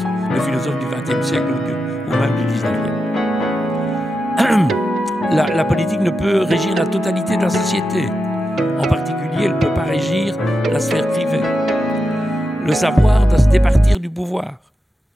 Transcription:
Already playing: analog synth pad F#3 A3 E4 G#5, grand piano F#3 E4 G#4 A4 B4 E5 F#5 G#5
0.05 grand piano G#5
0.22 grand piano A5
0.30 grand piano C#3 B3 E4 D5, analog synth pad E3 C#4 B4 D#5
0.38 grand piano D#5 C#6
1.07 grand piano C#3 B3 E4 B4
1.33 grand piano C#3 B3 E4 D#5
2.11 grand piano A#2 A3 E4 C5 D5, analog synth pad A#2 C4 D4 A4
2.62 analog synth pad E3 A3 B3 C#4 G#5, grand piano A3 E4 G#4 B4 C#5 D#5
3.14 grand piano A3 E4 G#4 B4 C#5 F#5
3.40 grand piano A3 E4 G#4 B4 C#5 F#5
3.93 soft synth lead G#5
4.69 analog synth pad F#3, grand piano G#3 D#4 F#4 B4, synth pluck F#4 G#4 B4, soft synth lead B5
5.21 grand piano G#3 D#4 F#4 C#5, soft synth lead G#5
5.47 grand piano G#3 D#4 F#4 B4, synth pluck F#4 G#4 B4
5.73 soft synth lead D#5
6.25 soft synth lead D#5
6.50 grand piano F#3 E4 G#4 A4, analog synth pad A3 E4, synth pluck F#4 G#4 A4 E5, soft synth lead E5
6.76 synth pluck F#4 G#4 A4 E5, soft synth lead E5
7.28 grand piano F#3 E4 G#4 A4
7.53 grand piano F#3 E4 G#4 A4, synth pluck F#4 G#4 A4 E5
8.07 soft synth lead E5
8.57 grand piano C#3 B3 E4 D#5, analog synth pad E3 C#4 E4 B4, synth pluck E4 B4 C#5 D#5
8.83 synth pluck E4 B4 C#5 D#5, soft synth lead F#5
9.34 grand piano C#3 B3 E4 F#4, soft synth lead E5
9.60 grand piano C#3 B3 E4 F#5, synth pluck E4 B4 C#5 D#5
9.88 soft synth lead C#5
10.38 grand piano A#2 A3 E4 C5 C#5, analog synth pad A#2 C4 D4 A4
10.47 grand piano D5
10.64 synth pluck E4 A4 A#4 C5 D5, soft synth lead B4
10.80 soft synth lead C#5
10.90 analog synth pad E3 A3 B3 C#4 G#5, grand piano A3 E4 G#4 B4 C#5 D#5, synth pluck G#4 A4 B4 C#5 D#5
11.41 grand piano A3 E4 G#4 B4 C#5 E5
11.67 grand piano A3 E4 G#4 B4 C#5 D#5, synth pluck G#4 A4 B4 C#5 D#5
12.71 synth pluck G#4 A4 B4 C#5 D#5, soft synth lead F#5
12.97 log drum bass G#1, analog synth pad F#3 B3 G#5, grand piano G#3 D#4 F#4 B4
13.24 soft synth lead D#5
13.38 log drum bass G#1
13.50 soft synth lead C#5
13.75 log drum bass G#1, soft synth lead D#5

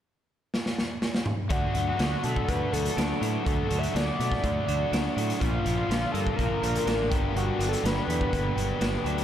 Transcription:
0.54 snare
0.66 snare
0.78 snare
1.02 snare
1.15 snare
1.26 mid tom
1.49 fingered electric bass D2, overdriven electric guitar D3 A3 D4 F#4, analog synth lead F#4, kick, closed hi-hat
1.74 fingered electric bass D2, overdriven electric guitar F#3 D4 F#4, closed hi-hat
1.89 analog synth lead F#4
1.97 fingered electric bass D2, overdriven electric guitar D3 A3 D4 F#4, snare, closed hi-hat
2.24 fingered electric bass B2, overdriven electric guitar A3, analog synth lead A4, closed hi-hat
2.36 kick
2.48 fingered electric bass D2, overdriven electric guitar D3, analog synth lead B4, kick, closed hi-hat
2.72 fingered electric bass D2, overdriven electric guitar F#3 D4 F#4, analog synth lead A4, closed hi-hat
2.85 closed hi-hat
2.96 fingered electric bass D2, overdriven electric guitar A3 D4 F#4, snare, closed hi-hat
3.21 fingered electric bass A2, overdriven electric guitar F#3 D4 F#4, closed hi-hat
3.44 fingered electric bass D2, overdriven electric guitar D3 A3 D4 F#4, analog synth lead A4, kick, closed hi-hat
3.69 fingered electric bass D2, overdriven electric guitar F#3 D4 F#4, closed hi-hat
3.78 analog synth lead E5
3.83 closed hi-hat
3.93 fingered electric bass D2, overdriven electric guitar D3 A3 D4 F#4, analog synth lead D5, snare, closed hi-hat
4.20 fingered electric bass B2, overdriven electric guitar A3, closed hi-hat
4.32 kick, snare
4.44 fingered electric bass D2, overdriven electric guitar D3, kick, closed hi-hat
4.67 fingered electric bass D2, overdriven electric guitar F#3 D4 F#4, closed hi-hat
4.92 fingered electric bass D2, overdriven electric guitar A3 D4 F#4, snare, closed hi-hat
5.16 fingered electric bass A2, overdriven electric guitar F#3 D4 F#4, closed hi-hat
5.30 closed hi-hat
5.40 fingered electric bass A#1, overdriven electric guitar A#2 F3 A#3 D4 F4, analog synth lead F4, kick, closed hi-hat
5.64 fingered electric bass A#1, overdriven electric guitar F3 A#3 D4 F4, closed hi-hat
5.77 analog synth lead F4
5.88 fingered electric bass A#1, overdriven electric guitar D3 F3 A#3 D4 F4, snare, closed hi-hat
6.12 fingered electric bass G2, overdriven electric guitar A#3, analog synth lead A4, closed hi-hat
6.27 kick
6.36 fingered electric bass A#1, overdriven electric guitar D3, analog synth lead A#4, kick, closed hi-hat
6.60 fingered electric bass A#1, overdriven electric guitar F3 A#3 D4 F4, analog synth lead A#4, closed hi-hat
6.75 closed hi-hat
6.86 fingered electric bass A1, overdriven electric guitar F3 A#3 D4 F4, snare, closed hi-hat
7.10 fingered electric bass G1, overdriven electric guitar G2 B3 D4 G4, kick, closed hi-hat
7.34 fingered electric bass G1, overdriven electric guitar G2 B3 D4 G4, analog synth lead F#4, closed hi-hat
7.58 fingered electric bass G1, overdriven electric guitar F#3 D4 G4, closed hi-hat
7.69 analog synth lead A4
7.73 closed hi-hat
7.83 fingered electric bass G1, overdriven electric guitar D3 B3 D4 G4, analog synth lead B4, snare, closed hi-hat
8.07 fingered electric bass E2, overdriven electric guitar B3, closed hi-hat
8.21 kick
8.33 fingered electric bass G1, overdriven electric guitar D3, kick, closed hi-hat
8.56 fingered electric bass G1, overdriven electric guitar F#3 D4 G4, closed hi-hat
8.80 fingered electric bass G1, overdriven electric guitar B3 D4 G4, snare, closed hi-hat
9.04 fingered electric bass D2, overdriven electric guitar F#3 D4 G4, closed hi-hat
9.18 closed hi-hat

